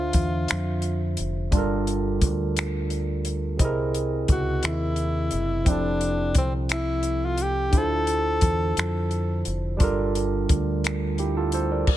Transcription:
Already playing: fingered electric bass D2, tine electric piano D3 D4 F4 C5 E5, tenor saxophone F4
0.13 fingered electric bass E2, kick, closed hi-hat
0.48 fingered electric bass F2, finger snap, closed hi-hat
0.82 closed hi-hat
1.17 fingered electric bass F1, closed hi-hat
1.51 fingered electric bass G1, tine electric piano G3 D4 F4, kick, closed hi-hat
1.57 tine electric piano A4 A#4
1.87 closed hi-hat
2.21 fingered electric bass D2, kick, closed hi-hat
2.57 finger snap, closed hi-hat
2.90 closed hi-hat
3.25 closed hi-hat
3.57 fingered electric bass C2, tine electric piano C3 C4 D#5, kick, closed hi-hat
3.61 tine electric piano E4 G#4 A#4
3.94 closed hi-hat
4.28 fingered electric bass C#2, tenor saxophone F#4, kick, closed hi-hat
4.63 fingered electric bass D#2, tenor saxophone E4, finger snap, closed hi-hat
4.96 closed hi-hat
5.31 fingered electric bass F#1, closed hi-hat
5.64 fingered electric bass F1, tine electric piano F3 C4 E4, kick, closed hi-hat
5.68 tenor saxophone D4, tine electric piano G4 A4
6.01 closed hi-hat
6.35 fingered electric bass C2, tenor saxophone C4, kick, closed hi-hat
6.69 tenor saxophone E4, finger snap, closed hi-hat
7.03 closed hi-hat
7.25 tenor saxophone F4
7.38 closed hi-hat
7.42 tenor saxophone G4
7.70 fingered electric bass D2, tine electric piano D3 D4 E4, kick, closed hi-hat
7.75 tine electric piano F4 C5, tenor saxophone A4
8.07 closed hi-hat
8.41 fingered electric bass E2, kick, closed hi-hat
8.77 fingered electric bass F2, finger snap, closed hi-hat
9.11 closed hi-hat
9.45 fingered electric bass F1, closed hi-hat
9.77 tine electric piano G3 D4 F4, kick, closed hi-hat
9.81 fingered electric bass G1, tine electric piano A4 A#4
10.15 closed hi-hat
10.49 fingered electric bass D2, kick, closed hi-hat
10.84 finger snap, closed hi-hat
11.18 tine electric piano E4 G4, closed hi-hat
11.37 tine electric piano F4 A4
11.52 tine electric piano A4 C5, closed hi-hat
11.72 tine electric piano A#4 D5
11.87 kick, crash

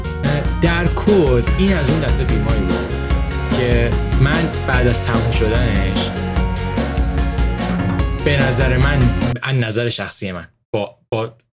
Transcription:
0.04 fingered electric bass D#2, clean electric guitar F#4 A#4, closed hi-hat
0.24 fingered electric bass A#1, clean electric guitar F4 G#4, snare, closed hi-hat
0.44 fingered electric bass F2, clean electric guitar D#4 A#4, kick, closed hi-hat
0.65 fingered electric bass G#1, kick, closed hi-hat
0.86 fingered electric bass F1, clean electric guitar F4 G#4, kick, closed hi-hat
1.06 clean electric guitar D#4 A#4, snare, closed hi-hat
1.26 fingered electric bass C2, clean electric guitar F#4 A#4, kick, open hi-hat
1.47 fingered electric bass C#2, string section C#3 G#3 C4 F5, clean electric guitar G#4 C#5, kick, crash
1.67 fingered electric bass C#2, clean electric guitar F#4 A#4, ride
1.88 fingered electric bass G#1, clean electric guitar F4 G#4, snare, clap, ride
2.08 fingered electric bass C#2, clean electric guitar F#4 A#4, kick, ride
2.29 fingered electric bass C#3, clean electric guitar F4 G#4, kick, ride
2.49 fingered electric bass C#2, clean electric guitar C#4 F4, kick, ride
2.69 clean electric guitar F4 A#4, snare, clap, ride
2.90 fingered electric bass C2, clean electric guitar F4 G#4, ride
3.10 fingered electric bass C#2, clean electric guitar G#4 C#5, kick, ride
3.31 fingered electric bass C#2, clean electric guitar F#4 A#4, ride
3.51 fingered electric bass G#1, clean electric guitar G#4 C5, snare, clap, ride
3.71 fingered electric bass G#2, kick, ride
3.92 clean electric guitar F4 G#4, kick, ride
4.12 fingered electric bass C#2, clean electric guitar C#4 F4, kick, ride
4.33 clean electric guitar F4 A#4, snare, clap, ride
4.53 fingered electric bass F1, clean electric guitar F4 G#4, ride
4.73 fingered electric bass F#1, string section F#3 C#4 A#4, clean electric guitar A#4 C#5, kick, ride
4.93 fingered electric bass F#1, clean electric guitar F#4 A#4, ride
5.14 fingered electric bass C#2, clean electric guitar F4 G#4, snare, clap, ride
5.34 fingered electric bass F#2, clean electric guitar F#4 A#4, kick, ride
5.54 fingered electric bass F#2, clean electric guitar C#4 F#4, kick, snare, ride
5.75 fingered electric bass F#1, clean electric guitar C#4 F4, kick, ride
5.95 clean electric guitar F#4 A#4, snare, clap, ride
6.16 fingered electric bass F1, clean electric guitar F4 G#4, ride
6.36 fingered electric bass F#1, clean electric guitar F#4 A#4, kick, ride
6.56 fingered electric bass F#1, clean electric guitar F#4 A#4, ride
6.77 fingered electric bass C#2, clean electric guitar C#4 F#4, snare, clap, ride
6.97 fingered electric bass C#2, kick, ride
7.18 clean electric guitar C#4 F4, kick, ride
7.38 fingered electric bass A#1, clean electric guitar F4 G#4, kick, clap, ride
7.59 clean electric guitar C#4 F#4, snare, clap
7.69 high tom
7.79 fingered electric bass F#1, clean electric guitar C#4 F4, mid tom
7.89 floor tom
7.99 fingered electric bass F1, string section C4 F4, clean electric guitar G#4 C#5, kick, hi-hat pedal, ride
8.19 fingered electric bass F1, clean electric guitar F#4 A#4, ride
8.39 fingered electric bass G#1, clean electric guitar F4 G#4, snare, clap, ride
8.60 fingered electric bass D#2, clean electric guitar F#4 A#4, kick, ride
8.80 fingered electric bass F2, clean electric guitar F4 G#4, kick, snare, ride
9.01 fingered electric bass F1, clean electric guitar C#4 F4, kick, ride
9.21 clean electric guitar F4 A#4, snare, clap, ride

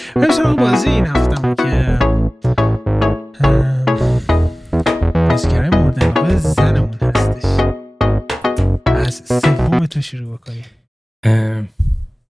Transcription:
Already playing: synth pluck B3 E4 F#4 E5
0.16 analog synth bass B2
0.29 synth pluck B3 E4 F#4 E5
0.44 analog synth bass B1
0.58 analog synth bass B2
0.73 synth pluck B3 E4 F#4 G#4
0.86 analog synth bass B1
1.15 analog synth bass B1, synth pluck B3 E4 F#4 E5
1.44 analog synth bass B2
1.59 synth pluck B3 E4 F#4 F#5
1.72 analog synth bass B1
1.87 analog synth bass E1
2.00 analog synth bass A1, synth pluck A3 E4 G#4 C#5
2.44 analog synth bass B1
2.58 analog synth bass A1, synth pluck A3 E4 G#4 C#5
2.86 analog synth bass G#1
3.01 synth pluck A3 E4 G#4 C#5
3.44 analog synth bass A1, synth pluck A3 E4 G#4 C#5
3.87 synth pluck A3 E4 G#4 C#5
4.01 analog synth bass B1
4.29 analog synth bass E1, synth pluck B3 E4 G#4 D#5
4.73 analog synth bass E2
4.86 synth pluck B3 E4 G#4 D#5, cajon slap
5.01 analog synth bass E1
5.15 analog synth bass E2
5.30 synth pluck B3 E4 G#4 D#5
5.44 analog synth bass E1
5.72 analog synth bass E1, synth pluck B3 E4 G#4 D#5
6.01 analog synth bass E2, cajon slap
6.16 synth pluck B3 E4 G#4 C#5
6.29 analog synth bass E1, cajon slap
6.44 analog synth bass D#2
6.58 analog synth bass G#1, synth pluck B3 F#4 G#4 D#5
7.02 analog synth bass B1
7.15 analog synth bass G#1, synth pluck B3 F#4 G#4 D#5, cajon slap
7.44 analog synth bass F#1
7.58 synth pluck B3 F#4 G#4 D#5
8.01 analog synth bass G#1, synth pluck B3 F#4 G#4 D#5
8.30 cajon slap
8.44 synth pluck B3 F#4 G#4 D#5
8.58 analog synth bass F#1, cajon slap
8.86 analog synth bass B1, synth pluck B3 E4 F#4 E5
9.30 analog synth bass B2
9.43 synth pluck B3 E4 F#4 E5, cajon slap
9.59 analog synth bass B1
9.72 analog synth bass B2

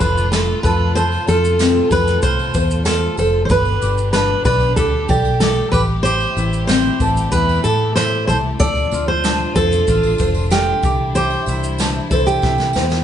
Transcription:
Already playing: string section C3 F3 A3 D4 F4, ukulele D4 F4 A4 C5
0.00 fingered electric bass F1, steel-string acoustic guitar B4, kick, tambourine, shaker
0.17 shaker
0.32 ukulele F4, steel-string acoustic guitar A4, snare, tambourine, shaker
0.63 fingered electric bass F2, string section C3 A4, ukulele A4, steel-string acoustic guitar B4, kick, tambourine, shaker
0.95 ukulele A4, steel-string acoustic guitar C5, tambourine, shaker
1.12 tambourine
1.27 fingered electric bass F2, ukulele F4, steel-string acoustic guitar A4, tambourine, shaker
1.45 shaker
1.59 ukulele C4, snare, tambourine, shaker
1.91 fingered electric bass F2, steel-string acoustic guitar B4, kick, tambourine, shaker
2.07 snare, shaker
2.23 fingered electric bass C2, ukulele F4, steel-string acoustic guitar C5, kick, tambourine, shaker
2.39 tambourine
2.54 fingered electric bass E2, ukulele C5, kick, tambourine, shaker
2.71 shaker
2.85 ukulele F4, steel-string acoustic guitar A4, snare, tambourine, shaker
3.17 fingered electric bass F1, steel-string acoustic guitar A4, ukulele C5, tambourine, shaker
3.45 steel-string acoustic guitar C5
3.49 fingered electric bass G1, string section B2 D3 G3 D4 G4, ukulele B4, steel-string acoustic guitar B4, kick, tambourine, shaker
3.65 tambourine
3.82 fingered electric bass G1, ukulele G4, tambourine, shaker
3.98 shaker
4.13 ukulele D4, steel-string acoustic guitar B4, snare, tambourine, shaker
4.45 fingered electric bass B1, steel-string acoustic guitar B4, ukulele D5, kick, tambourine, shaker
4.60 tambourine
4.76 fingered electric bass D2, ukulele G4, steel-string acoustic guitar A4, kick, tambourine, shaker
5.09 fingered electric bass B1, steel-string acoustic guitar G4, ukulele D5, kick, tambourine, shaker
5.25 tambourine
5.40 ukulele G4, steel-string acoustic guitar A4, snare, tambourine, shaker
5.72 fingered electric bass A1, string section C3 A3 E4, ukulele G4, steel-string acoustic guitar B4, kick, tambourine, shaker
6.03 ukulele G4, steel-string acoustic guitar C5, tambourine, shaker
6.20 tambourine
6.37 fingered electric bass A1, ukulele E4, tambourine, shaker
6.53 shaker
6.67 ukulele C4, steel-string acoustic guitar C5, snare, tambourine, shaker
7.00 fingered electric bass A1, ukulele A4, kick, tambourine, shaker
7.17 shaker
7.32 fingered electric bass E2, ukulele E4, steel-string acoustic guitar B4, kick, tambourine, shaker
7.49 tambourine
7.64 fingered electric bass A2, steel-string acoustic guitar A4, ukulele A4, tambourine, shaker
7.96 ukulele E4, steel-string acoustic guitar C5, snare, tambourine, shaker
8.27 fingered electric bass C2, ukulele A4, steel-string acoustic guitar C5, tambourine, shaker
8.60 fingered electric bass D2, string section F3 D4 F4, ukulele A4, steel-string acoustic guitar D5, kick, tambourine, shaker
8.75 tambourine
8.91 fingered electric bass D2, ukulele F4, tambourine, shaker
9.08 steel-string acoustic guitar C5
9.24 ukulele D4, snare, tambourine, shaker
9.56 fingered electric bass F2, steel-string acoustic guitar A4, ukulele C5, kick, tambourine, shaker
9.71 tambourine, shaker
9.88 fingered electric bass A1, ukulele F4, kick, tambourine, shaker
10.03 tambourine
10.18 fingered electric bass F1, ukulele C5, kick, tambourine, shaker
10.35 tambourine
10.51 ukulele F4, steel-string acoustic guitar G4, snare, tambourine, shaker
10.82 fingered electric bass C2, string section E3 G3 E4, ukulele G4, kick, tambourine, shaker
11.15 ukulele G4, steel-string acoustic guitar C5, tambourine, shaker
11.30 tambourine
11.46 fingered electric bass C2, ukulele E4, tambourine, shaker
11.64 shaker
11.78 ukulele D4, snare, tambourine, shaker
12.11 fingered electric bass C2, steel-string acoustic guitar A4, ukulele C5, kick, tambourine, shaker
12.26 steel-string acoustic guitar G4, tambourine, shaker
12.42 fingered electric bass C3, ukulele E4, kick, snare, tambourine
12.58 snare, tambourine
12.73 fingered electric bass E2, ukulele C5, snare, tambourine
12.90 snare, tambourine

